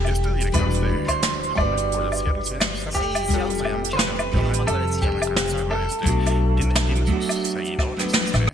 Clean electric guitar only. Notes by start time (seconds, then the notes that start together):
Already playing: G4
0.54 B4
1.08 C5
1.57 D5
2.95 G4
3.93 B4 C5
4.67 A4
5.02 G4
5.71 A4